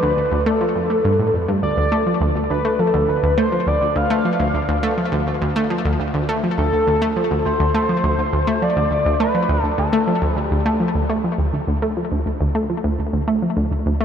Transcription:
0.00 0.11 D2 loud
0.00 0.48 B4 medium
0.17 0.22 D2 medium
0.32 0.40 D2 loud
0.46 0.59 A3 medium
0.46 1.34 A4 medium
0.61 0.66 F3 medium
0.75 0.84 F2 medium
0.90 0.95 A3 medium
1.05 1.17 G2 loud
1.19 1.31 A2 medium
1.34 1.42 F2 medium
1.48 1.61 G2 medium
1.63 1.68 D2 medium
1.63 2.17 D5 loud
1.77 1.85 D2 medium
1.92 2.04 A3 loud
2.06 2.11 F3 medium
2.21 2.29 D2 loud
2.35 2.40 D2 medium
2.50 2.58 D2 loud
2.50 2.81 B4 medium
2.65 2.77 A3 medium
2.79 2.84 F3 medium
2.79 3.10 A4 medium
2.94 3.02 D2 loud
3.08 3.13 D2 medium
3.08 3.38 B4 medium
3.23 3.31 D2 loud
3.38 3.50 A3 loud
3.38 3.69 C5 medium
3.52 3.57 F3 medium
3.67 3.75 D2 medium
3.67 3.98 D5 loud
3.81 3.86 D2 medium
3.96 4.04 D2 medium
3.96 5.13 F5 loud
4.10 4.23 A3 medium
4.25 4.30 F3 medium
4.39 4.48 D2 loud
4.54 4.59 D2 medium
4.68 4.77 D2 loud
4.83 4.95 A3 medium
4.98 5.03 F3 medium
5.12 5.20 D2 loud
5.27 5.32 D2 medium
5.41 5.50 D2 medium
5.56 5.68 A3 medium
5.70 5.75 F3 medium
5.85 5.93 D2 loud
6.00 6.05 D2 medium
6.14 6.22 D2 loud
6.29 6.41 A3 loud
6.44 6.48 F3 medium
6.58 6.66 D2 medium
6.58 7.12 A4 loud
6.73 6.77 D2 medium
6.87 6.95 D2 loud
7.02 7.14 A3 loud
7.16 7.21 F3 medium
7.31 7.39 D2 loud
7.45 7.50 D2 medium
7.45 8.64 C5 loud
7.60 7.68 D2 loud
7.75 7.87 A3 medium
7.89 7.94 F3 medium
8.04 8.12 D2 loud
8.18 8.23 D2 medium
8.33 8.41 D2 medium
8.47 8.60 A3 loud
8.62 8.67 F3 medium
8.62 9.20 D5 loud
8.76 8.85 D2 loud
8.91 8.96 D2 medium
9.05 9.14 D2 loud
9.20 9.32 A3 loud
9.20 9.63 B4 loud
9.35 9.40 F3 medium
9.49 9.57 D2 loud
9.63 9.69 D2 medium
9.63 9.75 A4 loud
9.78 9.86 D2 medium
9.78 10.39 A4 medium
9.93 10.05 A3 loud
10.07 10.12 F3 medium
10.22 10.30 D2 medium
10.37 10.42 D2 medium
10.37 10.62 G4 medium
10.51 10.59 D2 loud
10.66 10.78 A3 loud
10.80 10.85 F3 medium
10.95 11.03 D2 medium
11.09 11.22 A3 loud
11.24 11.29 F3 medium
11.38 11.47 D2 loud
11.53 11.58 D2 medium
11.68 11.76 D2 loud
11.82 11.95 A3 medium
11.97 12.02 F3 medium
12.12 12.20 D2 medium
12.26 12.31 D2 medium
12.41 12.49 D2 loud
12.55 12.67 A3 loud
12.70 12.75 F3 medium
12.84 12.92 D2 loud
12.99 13.04 D2 medium
13.13 13.21 D2 medium
13.28 13.40 A3 medium
13.42 13.47 F3 medium
13.57 13.65 D2 medium
13.71 13.76 D2 medium
13.86 13.94 D2 loud
14.01 14.05 A3 loud

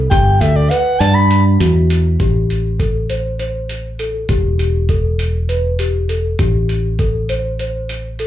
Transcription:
0.11 0.39 G1 medium
0.11 0.34 G4 loud
0.11 0.42 G5 medium
0.11 kick loud
0.11 closed hi-hat medium
0.41 0.69 D2 medium
0.41 0.64 A4 medium
0.41 0.58 E5 medium
0.41 closed hi-hat medium
0.56 0.72 D5 medium
0.70 0.94 B4 medium
0.70 1.01 F#5 medium
0.70 closed hi-hat medium
1.00 1.56 G2 loud
1.00 1.48 D5 medium
1.00 1.16 A5 loud
1.00 closed hi-hat medium
1.15 1.45 B5 medium
1.31 closed hi-hat medium
1.60 2.16 E2 medium
1.60 2.07 F#4 medium
1.60 closed hi-hat medium
1.90 closed hi-hat medium
2.20 4.25 A1 medium
2.20 2.67 G4 medium
2.20 kick medium
2.20 closed hi-hat medium
2.50 closed hi-hat soft
2.80 3.03 A4 medium
2.80 kick medium
2.80 closed hi-hat soft
3.10 3.33 C5 medium
3.10 closed hi-hat medium
3.39 3.87 C5 medium
3.39 closed hi-hat soft
3.69 closed hi-hat medium
3.99 4.23 A4 medium
3.99 closed hi-hat soft
4.29 6.35 E1 medium
4.29 4.53 G4 medium
4.29 kick medium
4.29 closed hi-hat medium
4.59 4.83 G4 medium
4.59 closed hi-hat soft
4.89 5.36 A4 medium
4.89 kick medium
4.89 closed hi-hat medium
5.19 closed hi-hat medium
5.49 5.73 B4 medium
5.49 closed hi-hat soft
5.79 6.03 G4 medium
5.79 closed hi-hat medium
6.09 6.33 A4 medium
6.09 closed hi-hat soft
6.39 8.27 A1 medium
6.39 6.86 G4 medium
6.39 kick medium
6.39 closed hi-hat medium
6.69 closed hi-hat soft
6.99 7.23 A4 medium
6.99 kick medium
6.99 closed hi-hat soft
7.29 7.53 C5 medium
7.29 closed hi-hat medium
7.59 8.07 C5 medium
7.59 closed hi-hat soft
7.89 closed hi-hat medium
8.19 8.27 A4 medium
8.19 closed hi-hat soft

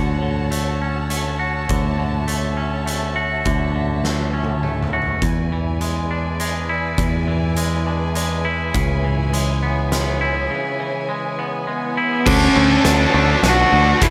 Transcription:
0.00 1.66 D2 medium
0.00 0.22 D3 soft
0.00 0.51 A3 soft
0.00 0.81 C#4 soft
0.00 1.39 F#4 medium
0.00 5.17 F#4 soft
0.00 5.18 C#5 soft
0.00 1.65 F#5 soft
0.00 5.17 A5 medium
0.22 1.69 D3 soft
0.51 1.10 A3 soft
0.51 closed hi-hat soft
0.82 2.57 C#4 soft
1.10 2.27 A3 soft
1.10 closed hi-hat soft
1.39 2.87 F#4 medium
1.67 3.42 D2 medium
1.67 1.97 D3 soft
1.67 5.17 E5 medium
1.67 kick medium
1.67 closed hi-hat soft
1.98 3.44 D3 soft
2.28 2.85 A3 soft
2.28 closed hi-hat soft
2.57 4.04 C#4 soft
2.86 4.04 A3 soft
2.86 closed hi-hat soft
3.16 4.63 F#4 medium
3.45 5.19 D2 medium
3.45 3.74 D3 medium
3.45 kick medium
3.45 closed hi-hat soft
3.75 5.22 D3 soft
4.04 4.62 A3 soft
4.04 snare soft
4.34 5.22 C#4 soft
4.43 high tom medium
4.63 5.22 A3 soft
4.63 mid tom soft
4.83 mid tom medium
4.93 5.22 F#4 medium
5.02 floor tom soft
5.22 6.69 E2 medium
5.22 6.95 E2 medium
5.22 12.22 E4 medium
5.22 12.22 B4 soft
5.22 8.71 D5 soft
5.22 12.22 G#5 medium
5.22 kick medium
5.22 closed hi-hat medium
5.52 7.27 E3 soft
5.81 6.40 G#3 medium
5.81 closed hi-hat soft
6.11 7.57 D4 soft
6.40 7.57 G#3 medium
6.40 closed hi-hat soft
6.69 8.44 E4 medium
6.98 8.71 E2 medium
6.98 8.45 E2 medium
6.98 kick medium
6.98 closed hi-hat soft
7.28 9.04 E3 medium
7.57 8.15 G#3 medium
7.57 closed hi-hat medium
7.86 8.74 D4 medium
8.15 9.33 G#3 medium
8.15 closed hi-hat soft
8.45 10.21 E4 medium
8.74 10.47 C#2 medium
8.74 10.21 C#3 medium
8.74 12.23 C#5 medium
8.74 kick medium
8.74 closed hi-hat medium
9.04 10.51 E3 medium
9.33 9.90 G#3 medium
9.33 closed hi-hat medium
9.63 11.09 B3 medium
9.92 11.08 G#3 medium
9.92 snare medium
9.92 closed hi-hat soft
10.21 11.68 E4 medium
10.50 11.97 C#3 medium
10.80 12.26 E3 medium
11.09 11.66 G#3 medium
11.39 12.26 B3 medium
11.67 12.26 G#3 medium
11.67 12.29 B3 medium
11.97 12.26 E4 medium
12.26 12.47 D2 loud
12.26 12.84 D3 medium
12.26 12.85 A3 loud
12.26 13.14 C#4 loud
12.26 12.85 D4 loud
12.26 14.00 F#4 medium
12.26 14.00 C#5 medium
12.26 14.00 A5 medium
12.26 kick loud
12.26 crash loud
12.56 12.76 D2 medium
12.56 13.14 A3 medium
12.85 13.05 D2 loud
12.85 13.13 D3 medium
12.85 13.71 D3 medium
12.85 13.14 A3 medium
12.85 13.15 D4 medium
12.85 snare medium
12.85 closed hi-hat medium
13.14 13.34 D2 medium
13.14 13.41 D3 medium
13.14 14.10 A3 medium
13.14 13.43 A3 loud
13.14 13.43 D4 loud
13.43 13.63 B1 medium
13.43 14.00 D3 loud
13.43 14.02 A3 loud
13.43 14.04 D4 loud
13.43 14.05 F#4 loud
13.43 snare medium
13.43 closed hi-hat medium
13.73 13.93 D2 medium
13.73 14.02 D3 medium
14.01 14.10 E1 loud
14.01 14.10 E2 medium
14.01 14.10 B2 medium
14.01 14.10 E3 loud
14.01 14.10 E4 loud
14.01 14.10 A4 medium
14.01 14.10 E5 medium
14.01 14.10 B5 medium
14.01 kick loud
14.01 closed hi-hat loud

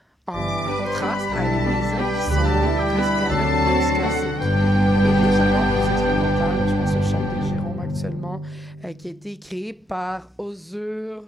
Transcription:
0.32 0.62 G1 soft
0.32 1.35 G2 soft
0.32 2.26 G3 soft
0.32 2.27 G3 soft
0.32 1.30 B3 soft
0.32 0.80 D5 soft
0.32 0.81 D6 medium
0.32 2.26 B6 soft
0.50 1.35 D3 soft
0.67 0.75 G3 soft
0.67 0.75 B3 soft
0.67 0.75 D4 soft
0.67 1.18 D4 soft
0.67 0.75 G4 soft
0.67 1.00 B4 soft
0.85 1.81 B4 soft
0.85 1.03 C5 medium
0.85 1.02 C6 medium
1.01 1.10 G3 soft
1.01 1.10 B3 soft
1.01 1.10 D4 soft
1.01 1.09 G4 soft
1.01 1.99 G4 soft
1.01 1.34 G4 soft
1.01 1.34 B4 medium
1.01 1.33 B5 medium
1.19 1.65 D4 soft
1.32 1.59 B1 medium
1.32 2.32 B2 soft
1.32 3.31 D4 medium
1.32 1.66 E4 medium
1.32 1.98 A4 medium
1.32 1.99 A5 medium
1.50 3.32 G3 soft
1.65 1.74 G3 soft
1.65 1.74 B3 soft
1.65 1.73 D4 soft
1.65 2.15 D4 soft
1.65 1.99 D4 medium
1.65 1.73 G4 soft
1.82 2.96 B4 soft
1.98 2.07 G3 soft
1.98 2.07 B3 medium
1.98 2.06 D4 medium
1.98 2.06 G4 medium
1.98 2.29 G4 medium
1.98 2.61 G4 soft
1.98 2.30 B4 medium
1.98 2.30 G5 medium
2.16 3.64 D4 soft
2.29 2.57 D2 medium
2.29 2.76 D3 medium
2.29 3.29 D3 medium
2.29 3.29 G3 medium
2.29 3.32 G3 medium
2.29 2.62 G4 medium
2.29 2.47 B4 medium
2.29 2.46 B5 medium
2.29 3.33 B6 medium
2.45 3.32 B3 medium
2.45 2.81 A4 medium
2.45 2.80 A5 medium
2.61 2.72 G3 medium
2.61 2.71 B3 medium
2.61 2.69 D4 medium
2.61 3.31 E4 medium
2.61 2.69 G4 medium
2.61 3.13 G4 medium
2.79 2.97 G4 medium
2.79 4.75 D5 medium
2.79 2.96 G5 medium
2.96 3.06 G3 medium
2.96 3.05 B3 medium
2.96 3.04 D4 medium
2.96 3.04 G4 medium
2.96 3.32 B4 medium
2.96 3.29 B4 medium
2.96 3.31 B5 medium
3.15 3.32 G4 medium
3.30 3.59 D2 medium
3.30 3.36 D3 soft
3.30 4.43 D3 medium
3.30 4.23 F#3 medium
3.30 4.21 C4 medium
3.30 3.65 D4 medium
3.30 4.02 A4 medium
3.30 4.03 A5 loud
3.30 4.23 C7 medium
3.45 3.51 D3 soft
3.45 4.43 A3 soft
3.61 3.69 D3 soft
3.65 3.74 A3 medium
3.65 3.74 C4 medium
3.65 4.22 D4 medium
3.65 3.74 D4 medium
3.65 4.04 F#4 medium
3.65 3.73 F#4 medium
3.79 3.86 D3 medium
3.85 3.95 D3 medium
3.85 4.43 C5 medium
3.96 4.04 D3 medium
4.02 4.12 D3 medium
4.02 4.11 A3 medium
4.02 4.11 C4 medium
4.02 4.10 D4 medium
4.02 4.10 F#4 medium
4.02 4.40 F#4 medium
4.02 4.43 F#4 soft
4.02 4.23 A4 medium
4.02 4.42 F#5 medium
4.14 4.22 D3 medium
4.23 4.31 D3 medium
4.23 4.61 D4 soft
4.32 4.39 D3 medium
4.41 7.44 G1 medium
4.41 4.47 G2 medium
4.41 7.44 G2 medium
4.41 8.32 G2 medium
4.41 7.44 G3 medium
4.41 7.44 B3 medium
4.41 7.44 D4 medium
4.41 7.44 G4 medium
4.41 7.44 G5 medium
4.41 7.44 G6 medium
4.47 4.54 G2 medium
4.47 8.18 G3 medium
4.54 4.61 G2 medium
4.54 8.21 B3 medium
4.61 4.68 G2 medium
4.61 8.25 D4 soft
4.68 4.75 G2 medium
4.68 8.28 G4 medium
4.75 4.82 G2 medium
4.75 8.32 D5 medium
4.82 4.88 G2 medium
4.89 4.95 G2 medium
4.95 5.02 G2 medium
5.02 5.09 G2 medium
5.09 5.15 G2 medium
5.15 5.22 G2 medium
5.22 5.28 G2 medium
5.28 5.35 G2 medium
5.35 5.42 G2 medium
5.42 5.49 G2 medium
5.49 5.56 G2 medium
5.56 5.62 G2 medium
5.62 5.69 G2 medium
5.69 5.76 G2 medium
5.76 5.83 G2 medium
5.83 5.90 G2 medium
5.90 5.97 G2 medium
5.97 6.04 G2 medium
6.04 6.10 G2 medium
6.10 6.17 G2 medium
6.17 6.24 G2 medium
6.24 6.31 G2 medium
6.32 6.39 G2 medium
6.39 6.46 G2 medium
6.46 6.52 G2 medium
6.52 6.59 G2 medium
6.59 6.66 G2 medium
6.66 6.73 G2 medium
6.73 6.79 G2 medium
6.79 6.86 G2 medium
6.86 6.93 G2 medium
6.93 6.99 G2 medium
6.99 7.06 G2 medium
7.06 7.13 G2 medium
7.13 7.20 G2 medium
7.20 7.26 G2 medium
7.26 7.33 G2 medium
7.33 7.40 G2 medium
7.40 7.47 G2 medium
7.47 7.54 G2 medium
7.54 7.60 G2 medium
7.61 7.68 G2 medium
7.68 7.75 G2 medium
7.75 7.82 G2 medium
7.82 7.88 G2 medium
7.88 7.95 G2 medium
7.95 8.02 G2 medium
8.02 8.09 G2 medium
8.09 8.15 G2 medium

